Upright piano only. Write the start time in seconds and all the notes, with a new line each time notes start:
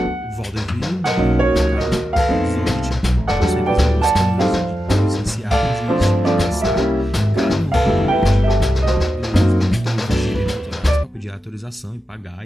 Already playing: F#5
1.04 A#4 D#5 F#5
1.17 F#3 A#3 C#4 D#4
1.39 F#4 A#4 C#5
1.77 D#5
1.81 F#4 A#4
2.13 A4 B4 F5
2.29 A3 B3 C4 D#4
3.28 A4 D5 F#5
3.40 F#3 G3 A3 D4
3.66 B4 D5 G5
4.01 D5 F#5 A5
4.38 G3 A3 C4 D#4 A4 C5 F5
4.88 G3 A3 C4 D#4
5.51 A4 D5 F5
5.87 F3 A3 C4 D4 F4 A4 C5
6.24 F3 A3 C4 D4 F4 A4 D5
6.61 G4 A#4 E5
6.75 G3 A#3 C#4 E4
7.36 G3 A#3 C#4 E4
7.72 A4 B4 F5
7.86 G3 A3 B3 E4
8.08 E5 G5
8.12 B4
8.43 E5
8.47 G4 A4
8.82 D#5
8.86 F#4 C5
9.33 F#3 A#3 C4 D#4
10.08 F#3 A3 B3 D4
10.34 B4
10.87 D5